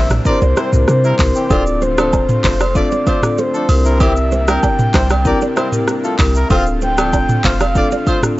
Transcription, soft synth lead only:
0.27 C5
0.89 C5
1.52 D5
1.83 C5
2.76 D5
3.08 D5
3.39 C5
4.01 E5
4.49 G5
6.52 F5
6.83 G5
7.45 F5

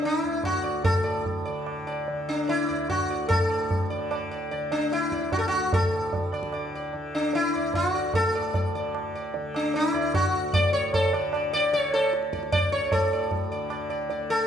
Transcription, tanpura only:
Already playing: D2 A2 D3
0.23 D2
0.86 A2
1.47 D3
2.08 D3
2.69 D2
3.31 A2
3.92 D3
4.52 D3
5.13 D2
5.74 A2
6.33 D3
6.94 D3
7.55 D2
8.13 A2
8.74 D3
9.35 D3
9.93 D2
10.52 A2
11.12 D3
11.72 D3
12.32 D2
12.91 A2
13.51 D3
14.09 D3

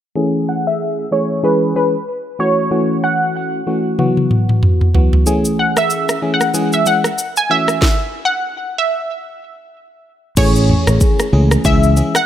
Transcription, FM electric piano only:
0.16 E3 A3 C#4 G#4
1.11 E3 A3 C#4 G#4
1.43 E3 G#3 C#4 G#4
1.75 E3 G#3 C#4 G#4
2.39 E3 A3 C#4 F#4
2.71 E3 A3 C#4 F#4
3.67 E3 A3 C#4 F#4
3.98 E3 F#3 B3 F#4
4.94 E3 F#3 B3 F#4
5.26 E3 A3 C#4 G#4
6.22 E3 A3 C#4 G#4
6.54 E3 G#3 C#4 G#4
6.86 E3 G#3 C#4 G#4
7.50 E3 A3 C#4 F#4
10.37 E3 A3 C#4 G#4
11.33 E3 A3 C#4 G#4
11.65 E3 G#3 C#4 G#4
11.96 E3 G#3 C#4 G#4

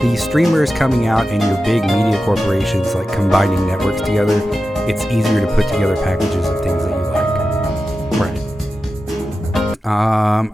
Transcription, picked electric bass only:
Already playing: G#1
0.32 G#1
0.68 G#1
0.92 G#1
1.64 G#1
1.88 A#1
2.24 A#1
2.60 A#1
3.32 G#1
3.56 G1
3.80 G#1
4.16 G#1
4.52 G#1
4.76 G#1
5.48 C2
5.72 C#2
6.08 C#2
6.44 C#2
7.15 C2
7.40 C2
7.64 C#2
7.99 C#2
8.36 C#2
8.60 C#2
9.31 G1
9.55 G#1

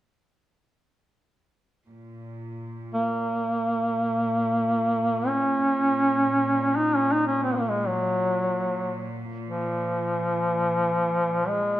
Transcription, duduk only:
2.94 A#3
5.28 C#4
6.76 D#4
6.96 C#4
7.12 D#4
7.28 C#4
7.43 C4
7.55 A#3
7.70 G#3
7.87 F#3
9.46 F3
11.47 G#3

